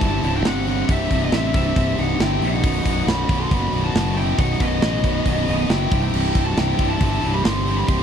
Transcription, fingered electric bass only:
0.01 G1
0.23 C1
0.45 G1
0.89 C1
1.11 C1
1.32 A1
1.54 C1
1.76 C1
1.98 C1
2.19 G1
2.41 A#1
2.64 B0
2.86 B0
3.07 B0
3.29 B0
3.51 F#1
3.73 B0
3.95 F#1
4.38 B0
4.60 B0
4.83 A1
5.04 B0
5.26 B0
5.48 B0
5.70 F#1
5.91 C1
6.13 C1
6.35 C1
6.58 C1
6.79 C1
7.00 G1
7.24 C1
7.45 G1
7.88 C1

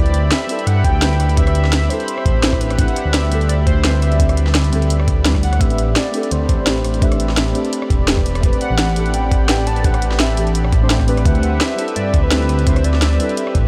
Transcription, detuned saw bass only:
Already playing: D2
0.67 G2
0.84 D2
1.20 D2
2.26 A1
3.06 D2
3.31 D2
4.72 D2
5.61 A1
6.31 D2
6.49 A1
6.84 A1
7.90 E1
8.70 A1
8.96 A1
10.37 A1
11.25 D2
11.96 G2
12.14 D2
12.49 D2
13.55 A1

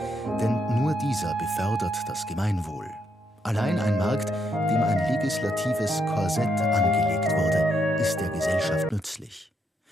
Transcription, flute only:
Already playing: G5
0.27 G#5
3.54 C5
4.51 F5
4.96 D#5
5.88 G5
6.35 F5
7.26 D#5
7.70 C#5
8.39 D#5
8.60 C#5
8.84 A#4

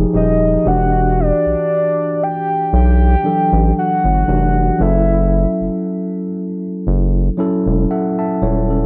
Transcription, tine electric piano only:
Already playing: F3 D#4 G4 G#4
0.13 F3 D#4 G4 G#4
0.64 E3 D4 F#4 G4
3.23 E3 F#3 D4 A4
4.27 E3 D4 F#4 G4
4.79 F#3 C#4 E4 A4
7.37 F#3 C#4 E4 A4
7.91 A4 E5 F#5
8.19 E5 A5
8.43 E4 C#5
8.70 C#4 A4

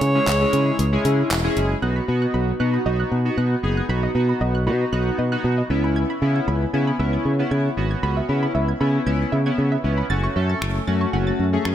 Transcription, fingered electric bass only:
0.01 C#3
0.27 C#2
0.53 C#3
0.79 C#2
1.05 C#3
1.31 E1
1.57 F#1
1.82 B1
2.08 B2
2.34 B1
2.60 B2
2.86 B1
3.12 B2
3.37 B2
3.63 F#1
3.89 B1
4.15 B2
4.41 B1
4.67 B2
4.93 B1
5.18 B2
5.44 B2
5.70 C#2
6.22 C#3
6.48 C#2
6.73 C#3
6.99 C#2
7.25 C#3
7.51 C#3
7.77 G#1
8.03 C#2
8.29 C#3
8.55 C#2
8.81 C#3
9.06 C#2
9.32 C#3
9.58 C#3
9.84 C#2
10.10 F#1
10.36 F#2
10.62 F#1
10.88 F#2
11.13 F#1
11.39 F#2
11.65 F#2

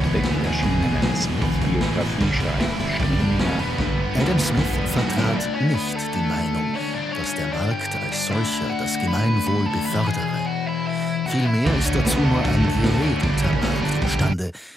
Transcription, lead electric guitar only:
Already playing: C#4 C#5
0.16 B3 B4
0.46 G#3 G#4
2.60 E4 E5
2.99 D4 D5
3.41 C#4 C#5
3.60 B3 B4
4.97 F#4 F#5
5.17 E4 E5
5.36 D4 D5
5.55 C#4 C#5
5.75 B3 B4
5.95 A3 A4
6.15 A3 A4
6.36 A3 A4
6.75 C#4 C#5
6.95 D4 D5
7.13 C#4 C#5
7.53 D4 D5
7.71 G4 G5
8.12 D4 D5
8.31 E4 E5
8.69 F#4 F#5
9.08 B4 B5
9.48 B4 B5
9.66 A4 A5
9.86 B4 B5
10.07 G#4 G#5
10.46 F#4 F#5
10.66 E4 E5
10.87 E4 E5
11.26 F#4 F#5
11.45 E4 E5
11.65 D4 D5
11.85 C#4 C#5
12.04 B3 B4
12.24 A3 A4
12.44 A3 A4
12.62 A3 A4
13.02 C#4 C#5
13.22 D4 D5
13.42 C#4 C#5
13.82 D4 D5
14.02 G4 G5

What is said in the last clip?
Beck erschienenen Smith-Biografie schreibt Streminger Adam Smith vertrat nicht die Meinung, dass der Markt als solcher das Gemeinwohl befördere. Vielmehr ist dazu nur ein geregelter Markt imstande,